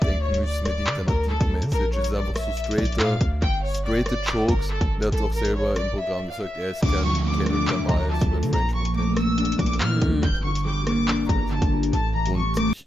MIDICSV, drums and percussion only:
0, 0, Header, 1, 2, 480
1, 0, Start_track
1, 0, Key_signature, -1, "minor"
1, 0, Tempo, 425532
1, 19, Time_signature, 4, 2, 24, 8
1, 14361, End_track
2, 0, Start_track
2, 0, Title_t, "Drums"
2, 19, Note_on_c, 9, 36, 113
2, 19, Note_on_c, 9, 42, 77
2, 132, Note_off_c, 9, 36, 0
2, 132, Note_off_c, 9, 42, 0
2, 384, Note_on_c, 9, 42, 78
2, 497, Note_off_c, 9, 42, 0
2, 738, Note_on_c, 9, 42, 86
2, 739, Note_on_c, 9, 37, 89
2, 851, Note_off_c, 9, 42, 0
2, 852, Note_off_c, 9, 37, 0
2, 979, Note_on_c, 9, 39, 116
2, 1091, Note_off_c, 9, 39, 0
2, 1218, Note_on_c, 9, 36, 90
2, 1220, Note_on_c, 9, 42, 74
2, 1330, Note_off_c, 9, 36, 0
2, 1333, Note_off_c, 9, 42, 0
2, 1586, Note_on_c, 9, 36, 98
2, 1586, Note_on_c, 9, 42, 85
2, 1698, Note_off_c, 9, 36, 0
2, 1698, Note_off_c, 9, 42, 0
2, 1826, Note_on_c, 9, 42, 65
2, 1938, Note_off_c, 9, 42, 0
2, 1938, Note_on_c, 9, 42, 66
2, 2051, Note_off_c, 9, 42, 0
2, 2304, Note_on_c, 9, 42, 78
2, 2417, Note_off_c, 9, 42, 0
2, 2657, Note_on_c, 9, 42, 87
2, 2659, Note_on_c, 9, 37, 91
2, 2770, Note_off_c, 9, 42, 0
2, 2772, Note_off_c, 9, 37, 0
2, 2899, Note_on_c, 9, 42, 65
2, 2978, Note_off_c, 9, 42, 0
2, 2978, Note_on_c, 9, 42, 64
2, 3058, Note_off_c, 9, 42, 0
2, 3058, Note_on_c, 9, 42, 58
2, 3137, Note_on_c, 9, 36, 92
2, 3138, Note_off_c, 9, 42, 0
2, 3138, Note_on_c, 9, 42, 65
2, 3219, Note_off_c, 9, 42, 0
2, 3219, Note_on_c, 9, 42, 60
2, 3250, Note_off_c, 9, 36, 0
2, 3299, Note_off_c, 9, 42, 0
2, 3299, Note_on_c, 9, 42, 65
2, 3379, Note_on_c, 9, 39, 122
2, 3412, Note_off_c, 9, 42, 0
2, 3492, Note_off_c, 9, 39, 0
2, 3617, Note_on_c, 9, 42, 80
2, 3618, Note_on_c, 9, 36, 92
2, 3730, Note_off_c, 9, 42, 0
2, 3731, Note_off_c, 9, 36, 0
2, 3859, Note_on_c, 9, 36, 113
2, 3859, Note_on_c, 9, 42, 78
2, 3972, Note_off_c, 9, 36, 0
2, 3972, Note_off_c, 9, 42, 0
2, 4224, Note_on_c, 9, 42, 77
2, 4337, Note_off_c, 9, 42, 0
2, 4578, Note_on_c, 9, 42, 85
2, 4580, Note_on_c, 9, 37, 88
2, 4691, Note_off_c, 9, 42, 0
2, 4693, Note_off_c, 9, 37, 0
2, 4819, Note_on_c, 9, 39, 122
2, 4932, Note_off_c, 9, 39, 0
2, 5058, Note_on_c, 9, 36, 91
2, 5060, Note_on_c, 9, 42, 74
2, 5171, Note_off_c, 9, 36, 0
2, 5173, Note_off_c, 9, 42, 0
2, 5426, Note_on_c, 9, 36, 97
2, 5426, Note_on_c, 9, 42, 82
2, 5539, Note_off_c, 9, 36, 0
2, 5539, Note_off_c, 9, 42, 0
2, 5667, Note_on_c, 9, 42, 65
2, 5780, Note_off_c, 9, 42, 0
2, 5780, Note_on_c, 9, 42, 65
2, 5893, Note_off_c, 9, 42, 0
2, 6145, Note_on_c, 9, 42, 80
2, 6258, Note_off_c, 9, 42, 0
2, 6499, Note_on_c, 9, 42, 85
2, 6500, Note_on_c, 9, 37, 88
2, 6612, Note_off_c, 9, 42, 0
2, 6613, Note_off_c, 9, 37, 0
2, 7699, Note_on_c, 9, 36, 116
2, 7699, Note_on_c, 9, 42, 78
2, 7699, Note_on_c, 9, 49, 104
2, 7812, Note_off_c, 9, 36, 0
2, 7812, Note_off_c, 9, 42, 0
2, 7812, Note_off_c, 9, 49, 0
2, 8065, Note_on_c, 9, 42, 81
2, 8177, Note_off_c, 9, 42, 0
2, 8418, Note_on_c, 9, 42, 85
2, 8419, Note_on_c, 9, 37, 88
2, 8531, Note_off_c, 9, 42, 0
2, 8532, Note_off_c, 9, 37, 0
2, 8659, Note_on_c, 9, 39, 121
2, 8772, Note_off_c, 9, 39, 0
2, 8898, Note_on_c, 9, 36, 93
2, 8900, Note_on_c, 9, 42, 78
2, 9011, Note_off_c, 9, 36, 0
2, 9013, Note_off_c, 9, 42, 0
2, 9266, Note_on_c, 9, 36, 94
2, 9266, Note_on_c, 9, 42, 83
2, 9379, Note_off_c, 9, 36, 0
2, 9379, Note_off_c, 9, 42, 0
2, 9506, Note_on_c, 9, 42, 70
2, 9619, Note_off_c, 9, 42, 0
2, 9619, Note_on_c, 9, 42, 68
2, 9732, Note_off_c, 9, 42, 0
2, 9985, Note_on_c, 9, 42, 81
2, 10097, Note_off_c, 9, 42, 0
2, 10339, Note_on_c, 9, 42, 88
2, 10340, Note_on_c, 9, 37, 90
2, 10452, Note_off_c, 9, 42, 0
2, 10453, Note_off_c, 9, 37, 0
2, 10580, Note_on_c, 9, 42, 62
2, 10660, Note_off_c, 9, 42, 0
2, 10660, Note_on_c, 9, 42, 65
2, 10739, Note_off_c, 9, 42, 0
2, 10739, Note_on_c, 9, 42, 61
2, 10818, Note_on_c, 9, 36, 96
2, 10820, Note_off_c, 9, 42, 0
2, 10820, Note_on_c, 9, 42, 64
2, 10900, Note_off_c, 9, 42, 0
2, 10900, Note_on_c, 9, 42, 63
2, 10931, Note_off_c, 9, 36, 0
2, 10980, Note_off_c, 9, 42, 0
2, 10980, Note_on_c, 9, 42, 67
2, 11060, Note_on_c, 9, 39, 118
2, 11093, Note_off_c, 9, 42, 0
2, 11173, Note_off_c, 9, 39, 0
2, 11298, Note_on_c, 9, 42, 82
2, 11299, Note_on_c, 9, 36, 98
2, 11411, Note_off_c, 9, 42, 0
2, 11412, Note_off_c, 9, 36, 0
2, 11539, Note_on_c, 9, 42, 78
2, 11540, Note_on_c, 9, 36, 116
2, 11652, Note_off_c, 9, 36, 0
2, 11652, Note_off_c, 9, 42, 0
2, 11904, Note_on_c, 9, 42, 82
2, 12017, Note_off_c, 9, 42, 0
2, 12258, Note_on_c, 9, 42, 87
2, 12260, Note_on_c, 9, 37, 88
2, 12371, Note_off_c, 9, 42, 0
2, 12372, Note_off_c, 9, 37, 0
2, 12499, Note_on_c, 9, 39, 121
2, 12611, Note_off_c, 9, 39, 0
2, 12738, Note_on_c, 9, 36, 93
2, 12740, Note_on_c, 9, 42, 74
2, 12851, Note_off_c, 9, 36, 0
2, 12853, Note_off_c, 9, 42, 0
2, 13106, Note_on_c, 9, 36, 101
2, 13106, Note_on_c, 9, 42, 86
2, 13219, Note_off_c, 9, 36, 0
2, 13219, Note_off_c, 9, 42, 0
2, 13346, Note_on_c, 9, 42, 67
2, 13459, Note_off_c, 9, 42, 0
2, 13459, Note_on_c, 9, 42, 68
2, 13572, Note_off_c, 9, 42, 0
2, 13824, Note_on_c, 9, 42, 81
2, 13937, Note_off_c, 9, 42, 0
2, 14178, Note_on_c, 9, 42, 85
2, 14179, Note_on_c, 9, 37, 90
2, 14291, Note_off_c, 9, 42, 0
2, 14292, Note_off_c, 9, 37, 0
2, 14361, End_track
0, 0, End_of_file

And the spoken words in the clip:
denken müssen mit irgendeiner Deep Message. Es ist einfach so straighter, straighter Jokes. Und er hat auch selber im Programm gesagt, er ist kein Kendrick Lamar, er ist so der French Montana von Comedy halt. weil Er Mhm. gibt dir das halt direkt in die Fresse. Und ich,